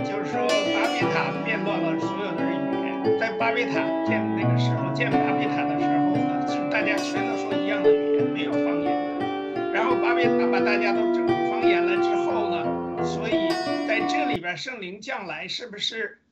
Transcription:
Already playing: D3 C4 D4 A4
0.32 B3
0.49 D4
0.66 E4
0.84 F#4
1.00 A2 E3 G3 C#4 G4
1.34 C#4
1.67 E4
2.01 E3 G3
2.38 C#4
2.73 G4
3.04 A2 A4
3.40 C#4
3.74 E4
4.06 A2
4.41 B2
4.77 C#3
5.11 D2 D3 C4 D4 F#4
5.46 D4
5.80 F#4
6.14 D3 C4
6.48 D4
6.82 E4
6.97 F#4
7.15 D2 G4
7.51 D4
7.84 A4
8.19 D3 C4
8.52 D4
8.86 F#4
9.20 G2 G4
9.56 F4
9.90 G4
10.23 D3 B3
10.59 F4
10.95 E4
11.27 G2 G4
11.62 F4
11.96 G4
12.30 G2
12.64 F2
12.97 E2
13.31 D2 E4
13.50 F#4
13.66 D4
14.00 F#4

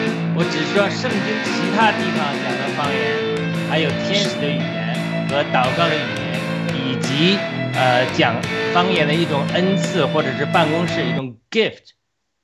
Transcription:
0.05 A1 A2 E3, snare
0.40 A#1 A#2 F3 A#3, snare
0.75 A1 A2 E3, snare
1.09 C2 C3 G3 C4, snare
1.44 A#1 A#2 F3 A#3, snare
1.64 snare
1.79 A1 A2 E3 A3, snare
1.99 snare
2.14 C2 C3 G3 C4, snare
2.33 snare
2.50 snare
2.67 snare
2.84 A1 A2 E3 A3 A4, kick, open hi-hat
3.19 A1 A2 E3
3.37 C5, kick
3.54 A1 A2 E3, open hi-hat
3.89 A1 A2 E3 D5, kick
4.24 E1 A2 E3, snare, open hi-hat
4.60 A2 E3 E5
4.94 A1 A2 E3, open hi-hat
5.29 A1 A2 E3, kick
5.63 A1 A2 E3 A3 D5, kick, open hi-hat
5.99 E1 A2 E3 C5
6.17 kick
6.34 A1 A2 E3, open hi-hat
6.69 A1 A2 E3, kick
6.74 A#4
7.03 E1 E2 B2 E3 E5, snare, open hi-hat
7.39 E1 E2 B2
7.73 A#1 A#2 F3 A#3, open hi-hat
8.09 G#1 A#2 F3, kick
8.43 A1 A2 E3 A3 A4, kick, open hi-hat
8.79 A1 A2 E3
8.96 C5, kick
9.13 A1 A2 E3, open hi-hat
9.49 A1 A2 E3 D5, kick
9.84 E1 A2 E3, snare, open hi-hat
10.19 A2 E3 E5
10.54 A1 A2 E3, open hi-hat
10.88 A1 A2 E3, kick

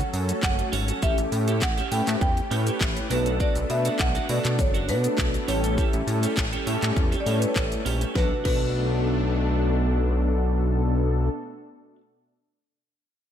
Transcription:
Already playing: F#3 C#4 A4 F#5
0.01 muted clean electric guitar stroke
0.13 F#2, open hi-hat, shaker
0.29 A3 C#4 F#4 A4 C#5, muted clean electric guitar stroke, closed hi-hat, shaker
0.43 F#1 F#5, muted clean electric guitar stroke, kick, clap, shaker
0.59 muted clean electric guitar stroke, closed hi-hat, shaker
0.72 G#1 C#4 F#4 A4, open hi-hat, shaker
0.88 C#4 F#4 A4, closed hi-hat, shaker
1.02 A1 A3 C#4 E4 G4 A4 E5, kick, shaker
1.18 A1, muted clean electric guitar stroke, closed hi-hat, shaker
1.32 A2, muted clean electric guitar stroke, open hi-hat, shaker
1.48 C#4 G4 A4, closed hi-hat, shaker
1.61 A1 F#5, muted clean electric guitar stroke, kick, clap, shaker
1.78 C#4 G4 A4, closed hi-hat, shaker
1.91 A2 A3 C#4 E4 G4 A4 B4 G5, open hi-hat, shaker
2.07 A2, muted clean electric guitar stroke, clap, closed hi-hat, shaker
2.21 E2 G5, muted clean electric guitar stroke, kick, shaker
2.37 muted clean electric guitar stroke, closed hi-hat, shaker
2.51 A2 A3 C#4 E4 G4 A4 B4, open hi-hat, shaker
2.67 C#4 G4 A4, closed hi-hat, shaker
2.81 A1, muted clean electric guitar stroke, kick, clap, shaker
2.96 muted clean electric guitar stroke, closed hi-hat, shaker
3.10 B1 A3 B3 D4 F#4 A4 B4, open hi-hat, shaker
3.26 D4 F#4 A4, closed hi-hat, shaker
3.40 D4 F#4 A4 D5, kick, shaker
3.56 B1, muted clean electric guitar stroke, closed hi-hat, shaker
3.70 B2 E5, muted clean electric guitar stroke, open hi-hat, shaker
3.85 D4 F#4 A4, closed hi-hat, shaker
3.99 B1 F#5, kick, clap, shaker
4.15 D4 F#4 A4, closed hi-hat, shaker
4.29 B2 A3 B3 D4 F#4 A4 D5, open hi-hat, shaker
4.45 B2, muted clean electric guitar stroke, clap, closed hi-hat, shaker
4.59 F#1 C#5, muted clean electric guitar stroke, kick, shaker
4.74 D4 F#4 A4, closed hi-hat, shaker
4.88 B2 D4 F#4 A4 B4, open hi-hat, shaker
5.04 A3 B3 D4 F#4 A4, muted clean electric guitar stroke, closed hi-hat, shaker
5.18 B1, kick, clap, shaker
5.34 muted clean electric guitar stroke, closed hi-hat, shaker
5.48 A1 G3 A3 C#4 E4 G4 A4 C#5, open hi-hat, shaker
5.63 C#4 G4 A4, closed hi-hat, shaker
5.77 C#4 G4 A4, kick, shaker
5.93 A1, muted clean electric guitar stroke, closed hi-hat, shaker
6.07 A2, muted clean electric guitar stroke, open hi-hat, shaker
6.23 C#4 G4 A4, closed hi-hat, shaker
6.37 A1, kick, clap, shaker
6.52 C#4 G4 A4, closed hi-hat, shaker
6.66 A2 A3 C#4 E4 G4 A4, open hi-hat, shaker
6.82 A2, clap, closed hi-hat, shaker
6.96 E2, muted clean electric guitar stroke, kick, shaker
7.12 C#4 G4 A4, closed hi-hat, shaker
7.20 D5
7.26 A2 A3 C#4 E4 G4 A4 C#5, open hi-hat, shaker
7.39 B4, muted clean electric guitar stroke, closed hi-hat, shaker
7.48 C#5
7.56 A1, kick, clap, shaker
7.72 muted clean electric guitar stroke, closed hi-hat, shaker
7.85 A#1 C#4 G4 A4, open hi-hat, shaker
8.01 C#4 G4 A4, closed hi-hat, shaker
8.14 B1 B2 A3 B3 D4 F#4 A4 B4, kick, snare
8.19 A4
8.44 B1 B3 D4 F#4 A4 B4, kick, crash
8.49 A4

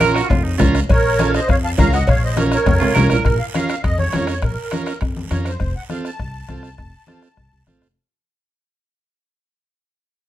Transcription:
Already playing: A#1 F4 A#4
0.00 C#4 F4 A#4, bombo rim, cowbell, high conga, short guiro
0.14 F#4, bombo rim, short guiro
0.29 F2 F4, bombo low, bombo rim, cowbell, high conga, low conga, long guiro
0.43 D#4
0.58 C#2 C#4 F4 A#4, bombo low, bombo rim, cowbell, high conga, low conga, low timbale, short guiro
0.75 bombo rim, short guiro
0.89 A#1 A#4 C#5, bombo low, bombo rim, cowbell, high conga, long guiro
1.19 C#4 F4 A4, bombo rim, cowbell, high conga, short guiro
1.34 C5 D#5, bombo rim, short guiro
1.48 F2 C#5 F5, bombo low, bombo rim, cowbell, high conga, long guiro
1.64 F5 A5
1.78 C#2 C#4 F4 A#4 F5 A#5, bombo low, bombo rim, cowbell, high conga, low timbale, short guiro
1.93 D#5 F#5, bombo rim, short guiro
2.07 A#1 C#5 F5, bombo low, bombo rim, cowbell, high conga, long guiro
2.23 C5 D#5
2.37 C#4 F4 A#4 C#5, bombo rim, cowbell, high conga, short guiro
2.52 A#4 C#5, bombo rim, short guiro
2.66 F2, bombo low, bombo rim, cowbell, high conga, low conga, high timbale, long guiro
2.80 C#2 F4, high timbale
2.94 C2 C#4 F4 A#4 C5, bombo rim, cowbell, high conga, low conga, short guiro
3.10 A#1 A#4, bombo rim, low timbale, short guiro
3.25 A#1, bombo low, bombo rim, high timbale, long guiro
3.39 F5
3.54 C#4 F4 A#4 F5, bombo rim, high conga, high timbale, short guiro
3.69 bombo rim, high timbale, short guiro
3.84 F2 D#5, bombo low, bombo rim, high timbale, long guiro
3.98 C#5, high conga
4.13 F2 C#4 F4 A#4, bombo rim, high conga, high timbale, low timbale, short guiro
4.27 C#5, bombo rim, high timbale, short guiro
4.42 A#1 A#4, bombo low, bombo rim, high timbale, long guiro
4.71 C#4 F4 A#4, bombo rim, high conga, high timbale, short guiro
4.86 bombo rim, high timbale, short guiro
5.01 F2, bombo low, bombo rim, high timbale, long guiro
5.17 high conga
5.30 F2 C#4 F4 A#4 C#5, bombo rim, high conga, high timbale, short guiro
5.45 C5, bombo rim, high timbale, short guiro
5.60 F1, bombo low, bombo rim, long guiro
5.76 F#5
5.89 C4 F4 A4 F5, bombo rim, high conga, short guiro
6.05 A5, bombo rim, short guiro
6.20 C2, bombo low, bombo rim, long guiro
6.48 C2 C4 F4 A4, bombo low, bombo rim, high conga, short guiro
6.63 bombo rim, short guiro
6.78 F1, bombo low, bombo rim, long guiro
7.07 C4 F4 A4, bombo rim, high conga, short guiro
7.22 bombo rim, short guiro
7.37 C2, bombo low, bombo rim, long guiro
7.52 C2
7.67 A1 C4 F4 A4, bombo rim, high conga, short guiro
7.81 F1, bombo rim, short guiro

